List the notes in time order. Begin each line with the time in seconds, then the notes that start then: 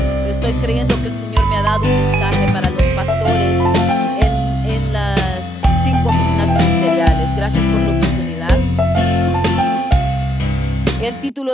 Already playing: C2 C3 D5
0.41 B2, ride
0.89 A2, snare, ride
1.36 G1 G2 B5, kick, ride
1.67 C6
1.83 D3 G3 B3 G4 A5, ride
2.14 G#5
2.31 D3 G3 B3 G4 G5, snare
2.48 mid tom
2.64 floor tom
2.78 F1 F2 C5, kick, crash
3.08 E5
3.25 F3 A3 C4 F4 F5, ride
3.60 B5
3.65 A5
3.74 F3 A3 C4 F4, snare, ride
3.78 F5
3.89 G5
4.05 C4 F4
4.21 C2 C3 F5, kick, ride
4.69 G2, ride
5.17 F2, snare, ride
5.63 E1 E2 G5, kick, ride
5.93 G5
6.09 E3 G3 C4 A5, ride
6.13 E4
6.42 C4 E4
6.48 G5
6.56 E3 G3 F5, snare, ride
6.60 C4 E4
6.87 E5
7.04 C2 C3 G5, kick, ride
7.53 E3 G3 C4 E4, ride
7.84 C4 E4
8.01 E2, snare, ride
8.48 F1 F2 C5, kick, ride
8.78 E5
8.95 F3 A3 C4 F4 F5, ride
9.27 C4 F4
9.34 A5
9.44 F3 A3 C4 F4, snare, ride
9.58 G5
9.75 C4 F4
9.91 C2 C3 F5, kick, ride
10.40 G2, ride
10.87 F2, snare, ride